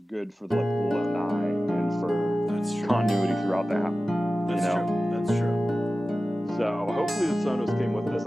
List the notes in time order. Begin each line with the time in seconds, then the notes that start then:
0.50 A#2 G#4
0.91 D4
1.29 G#3
1.68 F3
2.09 G#4
2.48 G#3
2.89 A#2 F4
3.08 G4
3.30 D4
3.70 G#3
4.08 F3
4.48 F4
4.87 G#3
5.28 A#2 G#4
5.69 D4
6.09 G#3
6.49 F3
6.88 F4
7.08 G#4
7.28 G#3
7.68 A#2 G4
8.07 D4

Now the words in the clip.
good for the like the lanai and for That's true. continuity throughout the house. That's you know? true. That's true. So hopefully the Sonos came with us.